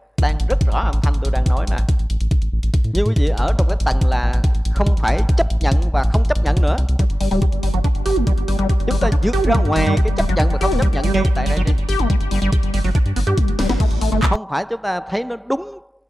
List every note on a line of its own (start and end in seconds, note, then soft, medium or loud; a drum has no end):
0.18 kick loud
0.18 closed hi-hat medium
0.29 0.36 A1 medium
0.29 closed hi-hat soft
0.40 0.47 A1 loud
0.40 closed hi-hat medium
0.50 0.57 G1 medium
0.50 closed hi-hat soft
0.61 kick loud
0.61 closed hi-hat medium
0.72 0.79 A1 medium
0.72 closed hi-hat soft
0.82 0.89 A1 loud
0.93 1.00 A1 loud
0.93 closed hi-hat soft
1.04 kick loud
1.04 closed hi-hat medium
1.14 1.21 A1 medium
1.14 closed hi-hat soft
1.25 1.32 A1 medium
1.25 closed hi-hat medium
1.35 1.42 A1 medium
1.35 closed hi-hat soft
1.46 kick loud
1.46 closed hi-hat medium
1.57 1.64 A1 medium
1.57 closed hi-hat soft
1.67 1.74 A1 medium
1.67 closed hi-hat medium
1.78 1.85 A1 medium
1.78 closed hi-hat soft
1.89 kick loud
1.89 closed hi-hat medium
1.99 2.06 A1 medium
1.99 closed hi-hat soft
2.10 2.17 A1 loud
2.10 closed hi-hat medium
2.20 2.27 A1 medium
2.20 closed hi-hat soft
2.31 kick loud
2.31 closed hi-hat medium
2.42 2.49 A1 medium
2.42 closed hi-hat soft
2.52 2.59 A1 loud
2.63 2.70 A1 medium
2.63 closed hi-hat soft
2.74 kick loud
2.74 closed hi-hat medium
2.84 2.91 A2 medium
2.84 closed hi-hat soft
2.95 3.02 A1 medium
2.95 closed hi-hat medium
3.06 3.13 A2 medium
3.06 closed hi-hat soft
3.16 kick loud
3.16 closed hi-hat medium
3.27 3.34 A1 medium
3.27 closed hi-hat soft
3.38 3.44 G1 loud
3.38 closed hi-hat medium
3.48 3.55 A1 medium
3.48 closed hi-hat soft
3.59 kick loud
3.59 closed hi-hat medium
3.69 3.76 A1 medium
3.69 closed hi-hat soft
3.80 3.87 A1 loud
3.80 closed hi-hat medium
3.91 3.98 G1 medium
3.91 closed hi-hat soft
4.01 kick loud
4.01 closed hi-hat medium
4.12 4.19 A1 medium
4.12 closed hi-hat soft
4.23 4.30 A1 loud
4.33 4.40 A1 medium
4.33 closed hi-hat soft
4.44 kick loud
4.44 closed hi-hat medium
4.55 4.61 A1 medium
4.55 closed hi-hat soft
4.65 4.72 A1 loud
4.65 closed hi-hat medium
4.76 4.83 A1 loud
4.76 closed hi-hat soft
4.86 kick loud
4.86 closed hi-hat medium
4.97 5.04 A1 medium
4.97 closed hi-hat soft
5.08 5.15 A1 loud
5.08 closed hi-hat medium
5.18 5.25 A1 medium
5.18 closed hi-hat soft
5.29 kick loud
5.29 closed hi-hat medium
5.40 5.47 A1 medium
5.40 closed hi-hat soft
5.50 5.57 A1 loud
5.50 closed hi-hat medium
5.61 5.68 A1 medium
5.61 closed hi-hat soft
5.72 kick loud
5.72 closed hi-hat medium
5.82 5.89 A1 medium
5.82 closed hi-hat soft
5.93 6.00 A1 loud
6.04 6.10 A1 medium
6.04 closed hi-hat soft
6.14 kick loud
6.14 closed hi-hat medium
6.25 6.32 A1 medium
6.25 closed hi-hat soft
6.35 6.42 A1 loud
6.35 closed hi-hat medium
6.46 6.53 A1 medium
6.46 closed hi-hat soft
6.57 kick loud
6.57 closed hi-hat medium
6.67 6.74 C2 medium
6.67 closed hi-hat soft
6.78 6.85 C2 medium
6.78 closed hi-hat medium
6.89 6.96 C2 medium
6.89 closed hi-hat soft
6.99 7.05 G3 medium
6.99 kick loud
6.99 closed hi-hat medium
7.10 7.17 G1 medium
7.10 closed hi-hat soft
7.21 7.27 G1 loud
7.21 7.29 G3 medium
7.21 open hi-hat loud
7.31 7.38 D1 loud
7.31 7.40 G3 loud
7.31 open hi-hat medium
7.42 7.45 G4 medium
7.42 kick loud
7.42 closed hi-hat medium
7.52 7.59 G1 medium
7.52 closed hi-hat soft
7.63 7.70 G1 loud
7.63 7.69 G3 medium
7.63 open hi-hat loud
7.74 7.81 G1 medium
7.74 7.79 F#3 medium
7.74 closed hi-hat soft
7.84 7.88 D4 loud
7.84 kick loud
7.84 closed hi-hat medium
7.95 8.02 G1 medium
7.95 closed hi-hat soft
8.06 8.13 G1 medium
8.06 8.18 G4 loud
8.06 open hi-hat loud
8.16 8.23 G1 medium
8.16 8.25 A3 loud
8.16 closed hi-hat soft
8.27 8.33 G3 loud
8.27 kick loud
8.27 closed hi-hat medium
8.38 8.44 G1 medium
8.38 closed hi-hat soft
8.48 8.55 G1 loud
8.48 8.57 G3 medium
8.48 open hi-hat loud
8.59 8.66 G1 medium
8.59 8.67 G3 loud
8.59 closed hi-hat soft
8.69 8.73 G4 medium
8.69 kick loud
8.69 closed hi-hat medium
8.80 8.87 G1 medium
8.80 closed hi-hat soft
8.91 8.98 G1 loud
8.91 8.96 G3 medium
8.91 open hi-hat loud
9.01 9.08 G1 medium
9.01 9.07 F#3 medium
9.01 closed hi-hat soft
9.12 9.15 D4 loud
9.12 kick loud
9.12 closed hi-hat medium
9.23 9.30 G1 medium
9.23 closed hi-hat soft
9.33 9.40 G1 loud
9.33 9.45 G4 loud
9.33 open hi-hat loud
9.44 9.51 G1 medium
9.44 9.52 A3 loud
9.44 closed hi-hat soft
9.55 9.60 G3 loud
9.55 kick loud
9.55 closed hi-hat medium
9.65 9.72 G2 medium
9.65 closed hi-hat soft
9.76 9.83 G1 loud
9.76 9.84 G3 medium
9.76 open hi-hat loud
9.86 9.93 G2 medium
9.86 9.95 G3 medium
9.86 closed hi-hat soft
9.97 10.01 G4 medium
9.97 kick loud
9.97 closed hi-hat medium
10.08 10.15 G1 medium
10.08 closed hi-hat soft
10.18 10.25 D1 loud
10.18 10.24 G3 medium
10.18 open hi-hat loud
10.29 10.36 G1 medium
10.29 10.35 F#3 medium
10.29 closed hi-hat soft
10.40 10.43 D4 loud
10.40 kick loud
10.40 closed hi-hat medium
10.50 10.57 G1 medium
10.50 closed hi-hat soft
10.61 10.68 G1 loud
10.61 10.73 G4 loud
10.61 open hi-hat loud
10.72 10.79 D1 loud
10.72 10.80 A3 medium
10.72 open hi-hat medium
10.82 10.88 G3 loud
10.82 kick loud
10.82 closed hi-hat loud
10.93 11.00 G1 medium
10.93 closed hi-hat soft
11.03 11.10 G1 loud
11.03 11.12 G3 medium
11.03 open hi-hat medium
11.14 11.21 G1 loud
11.14 11.23 G3 loud
11.14 closed hi-hat soft
11.25 11.28 G4 medium
11.25 kick loud
11.25 closed hi-hat medium
11.35 11.42 G1 medium
11.35 closed hi-hat soft
11.46 11.53 G1 loud
11.46 11.52 G3 medium
11.46 open hi-hat loud
11.57 11.64 G1 medium
11.57 11.62 F#3 medium
11.57 closed hi-hat soft
11.67 11.71 D4 loud
11.67 kick loud
11.67 closed hi-hat medium
11.78 11.85 G1 medium
11.78 closed hi-hat soft
11.89 11.96 G1 loud
11.89 12.01 G4 loud
11.89 open hi-hat medium
11.99 12.06 G1 medium
11.99 12.08 A3 loud
11.99 closed hi-hat soft
12.10 12.16 G3 loud
12.10 kick loud
12.10 closed hi-hat medium
12.21 12.27 G1 medium
12.21 closed hi-hat soft
12.31 12.38 G1 loud
12.31 12.40 G3 medium
12.31 open hi-hat loud
12.42 12.49 G1 medium
12.42 12.50 G3 loud
12.42 closed hi-hat soft
12.52 12.56 G4 medium
12.52 kick loud
12.52 closed hi-hat loud
12.63 12.70 G1 medium
12.63 closed hi-hat soft
12.74 12.81 G1 loud
12.74 12.79 G3 medium
12.74 open hi-hat loud
12.84 12.91 G1 loud
12.84 12.90 F#3 medium
12.84 open hi-hat medium
12.95 12.98 D4 loud
12.95 kick loud
12.95 closed hi-hat medium
13.06 13.13 G2 medium
13.06 closed hi-hat soft
13.16 13.23 G1 medium
13.16 13.20 B3 medium
13.16 open hi-hat loud
13.27 13.34 G2 medium
13.27 13.39 G4 loud
13.27 closed hi-hat soft
13.38 13.50 G3 loud
13.38 kick loud
13.38 closed hi-hat loud
13.48 13.55 G1 medium
13.48 13.52 A3 medium
13.48 closed hi-hat soft
13.59 13.66 D1 loud
13.59 13.67 G3 medium
13.59 snare medium
13.59 open hi-hat loud
13.69 13.76 G1 medium
13.69 13.73 B3 loud
13.69 snare medium
13.69 closed hi-hat soft
13.80 13.86 A3 loud
13.80 kick loud
13.80 closed hi-hat loud
13.80 crash medium
13.91 13.98 A1 medium
13.91 closed hi-hat soft
14.01 14.08 A1 loud
14.01 14.10 A3 medium
14.01 open hi-hat loud
14.12 14.19 G1 medium
14.12 14.21 A3 loud
14.12 closed hi-hat soft
14.23 14.26 A3 medium
14.23 kick loud
14.23 clap loud
14.23 closed hi-hat loud